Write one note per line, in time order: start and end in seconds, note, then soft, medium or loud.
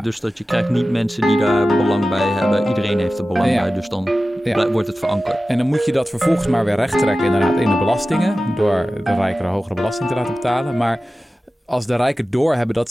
0.50 0.98 F3 medium
0.50 1.22 C5 medium
0.74 1.46 G#4 medium
1.22 1.69 C4 medium
1.22 2.59 G#4 medium
1.47 2.98 F4 medium
1.70 1.93 C4 medium
1.70 1.85 D#4 medium
1.70 2.17 G#4 medium
1.86 2.02 D#4 medium
2.02 2.25 D#4 medium
2.17 3.86 D4 medium
2.17 2.89 D5 medium
2.41 2.89 G#3 medium
2.41 2.66 C4 medium
2.41 3.13 D#5 medium
2.66 4.46 C4 medium
2.89 3.36 G#4 medium
3.36 3.83 A#3 medium
3.36 4.07 F5 medium
3.60 4.06 D5 medium
4.07 4.54 F4 medium
4.07 4.53 D5 medium
4.55 5.03 F4 medium
4.55 5.25 D5 medium
5.03 5.74 D#5 medium
5.26 5.74 D5 medium
5.26 5.98 F5 medium
5.74 6.21 A#4 medium
6.21 6.69 F3 medium
6.21 6.93 C5 medium
6.45 6.92 G#4 medium
6.93 7.40 C4 medium
6.93 7.40 G#4 medium
6.93 8.31 G#4 medium
7.19 8.71 F4 medium
7.41 7.65 C4 medium
7.41 7.72 D#4 medium
7.41 7.88 G#4 medium
7.66 8.20 D4 medium
7.89 8.60 D5 medium
8.12 8.59 G#3 medium
8.12 8.37 D#4 medium
8.37 10.00 D#4 medium
8.59 9.07 G#4 medium
9.06 9.54 A#3 medium
9.06 9.78 F5 medium
9.31 9.76 D5 medium
9.77 10.23 F4 medium
9.77 10.47 F4 medium
9.77 10.23 D5 medium
10.02 10.31 D4 medium
10.24 11.87 D#4 medium
10.24 10.72 F4 medium
10.24 10.94 D5 medium
10.48 11.99 F4 medium
10.72 11.43 D#5 medium
10.95 11.43 D5 medium
10.95 11.66 F5 medium
11.43 11.90 A#4 medium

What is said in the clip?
dus dat je krijgt niet mensen die daar belang bij hebben. Iedereen heeft er belang bij, dus dan Ja. wordt het verankerd. En dan moet je dat vervolgens maar weer recht trekken inderdaad in de belastingen. Door de rijkere hogere belasting te laten betalen. Maar als de rijken doorhebben dat